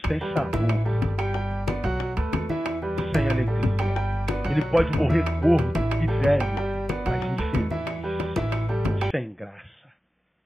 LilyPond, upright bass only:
\new Staff \with { instrumentName = "Upright bass" } { \clef bass \time 4/4 \key e \minor \tempo 4 = 184 e,4. a,,4. g,,4~ | g,,4. b,,4 d,8 e,4~ | e,4. a,,4. g,,4~ | g,,4. b,,4 d,8 e,4~ |
e,4. a,,4. g,,4~ | g,,4. b,,4 d,8 e,4~ | e,4. a,,4. g,,4 | }